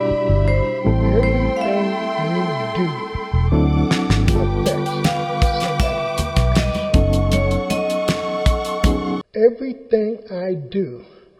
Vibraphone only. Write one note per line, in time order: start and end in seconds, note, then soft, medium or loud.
0.00 0.50 D5 medium
0.48 1.22 C5 medium
1.23 1.55 C5 medium
1.56 1.63 F5 medium
1.61 2.72 E5 medium
5.05 5.83 F5 medium
5.81 6.59 E5 medium
6.57 7.35 D#5 medium
7.33 7.72 C#5 medium
7.70 8.81 D#5 medium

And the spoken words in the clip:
Everything you do affects somebody else. Everything I do